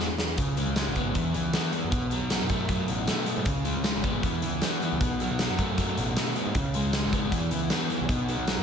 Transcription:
Already playing: picked electric bass E2
0.18 snare
0.38 picked electric bass C#2, overdriven electric guitar C#3, kick, closed hi-hat
0.57 overdriven electric guitar G#3, closed hi-hat
0.67 picked electric bass C#2
0.76 overdriven electric guitar G#3, snare, closed hi-hat, tambourine
0.87 picked electric bass G#1
0.95 overdriven electric guitar B3, kick, closed hi-hat
1.15 picked electric bass E2, overdriven electric guitar E3, kick, closed hi-hat
1.34 picked electric bass C#2, overdriven electric guitar E3, closed hi-hat
1.53 overdriven electric guitar B3, snare, closed hi-hat, tambourine
1.73 overdriven electric guitar E3, closed hi-hat
1.84 picked electric bass F#2
1.91 picked electric bass B1, overdriven electric guitar B2, kick, closed hi-hat
2.11 overdriven electric guitar F#3, closed hi-hat
2.22 picked electric bass B1
2.30 overdriven electric guitar F#3, snare, closed hi-hat, tambourine
2.42 picked electric bass F#2
2.49 overdriven electric guitar A3, kick, closed hi-hat
2.69 overdriven electric guitar F#3, kick, closed hi-hat
2.88 picked electric bass A1, overdriven electric guitar B2, closed hi-hat
3.07 overdriven electric guitar A3, snare, closed hi-hat, tambourine
3.26 overdriven electric guitar B2, closed hi-hat
3.37 picked electric bass G#2
3.45 picked electric bass C#2, overdriven electric guitar C#3, kick, closed hi-hat
3.65 overdriven electric guitar G#3, closed hi-hat
3.76 picked electric bass C#2
3.84 overdriven electric guitar G#3, snare, closed hi-hat, tambourine
3.96 picked electric bass G#1
4.04 overdriven electric guitar B3, kick, closed hi-hat
4.23 picked electric bass E2, overdriven electric guitar E3, kick, closed hi-hat
4.42 picked electric bass C#2, overdriven electric guitar E3, closed hi-hat
4.62 overdriven electric guitar B3, snare, closed hi-hat, tambourine
4.82 overdriven electric guitar E3, closed hi-hat
4.92 picked electric bass C#2
5.01 picked electric bass B1, overdriven electric guitar B2, kick, closed hi-hat
5.20 overdriven electric guitar F#3, closed hi-hat
5.31 picked electric bass B1
5.39 overdriven electric guitar F#3, snare, closed hi-hat, tambourine
5.50 picked electric bass F#2
5.59 overdriven electric guitar A3, kick, closed hi-hat
5.78 overdriven electric guitar F#3, kick, closed hi-hat
5.97 picked electric bass A1, overdriven electric guitar B2, closed hi-hat
6.16 overdriven electric guitar A3, snare, closed hi-hat, tambourine
6.36 overdriven electric guitar B2, closed hi-hat
6.46 picked electric bass G#2
6.55 picked electric bass C#2, overdriven electric guitar C#3, kick, closed hi-hat
6.74 overdriven electric guitar G#3, closed hi-hat
6.85 picked electric bass C#2
6.93 overdriven electric guitar G#3, snare, closed hi-hat, tambourine
7.05 picked electric bass G#1
7.13 overdriven electric guitar B3, kick, closed hi-hat
7.32 picked electric bass E2, overdriven electric guitar E3, kick, closed hi-hat
7.51 picked electric bass C#2, overdriven electric guitar E3, closed hi-hat
7.70 overdriven electric guitar B3, snare, closed hi-hat, tambourine
7.90 overdriven electric guitar E3, closed hi-hat
8.01 picked electric bass C2
8.09 picked electric bass B1, overdriven electric guitar B2, kick, closed hi-hat
8.28 overdriven electric guitar F#3, closed hi-hat
8.37 picked electric bass B1
8.47 overdriven electric guitar F#3, snare, closed hi-hat, tambourine
8.58 picked electric bass F#2

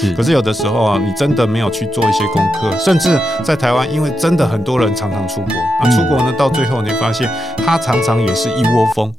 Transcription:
Already playing: steel-string acoustic guitar E4, mandolin G#4
0.23 steel-string acoustic guitar B3
0.59 steel-string acoustic guitar G#4
0.94 steel-string acoustic guitar E4
1.30 steel-string acoustic guitar A2 E4
1.66 steel-string acoustic guitar A4
2.01 steel-string acoustic guitar C#4, mandolin A5
2.20 mandolin C6
2.35 steel-string acoustic guitar E3, mandolin A5
2.54 mandolin G5
2.70 steel-string acoustic guitar E4, mandolin E5
2.89 mandolin G5
3.04 steel-string acoustic guitar C#4, mandolin E5
3.39 steel-string acoustic guitar A2 E4
3.74 steel-string acoustic guitar A4
4.09 steel-string acoustic guitar C#4
4.42 steel-string acoustic guitar E3
4.78 steel-string acoustic guitar E4
5.12 steel-string acoustic guitar C#4
5.46 steel-string acoustic guitar A2 E4, mandolin A5
5.83 steel-string acoustic guitar A4, mandolin F#5
6.16 steel-string acoustic guitar C#4, mandolin A5
6.51 steel-string acoustic guitar E3, mandolin F#5
6.88 steel-string acoustic guitar E4, mandolin E5
7.23 steel-string acoustic guitar C#4, mandolin F#5
7.58 steel-string acoustic guitar A2 E4, mandolin E5
7.93 steel-string acoustic guitar A4, mandolin C#5
8.28 steel-string acoustic guitar C#4, mandolin E5
8.63 steel-string acoustic guitar E3, mandolin A5

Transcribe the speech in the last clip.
可是有的时候啊，你真的没有去做一些功课，甚至在台湾，因为真的很多人常常出国，那出国呢，到最后你发现它常常也是一窝蜂。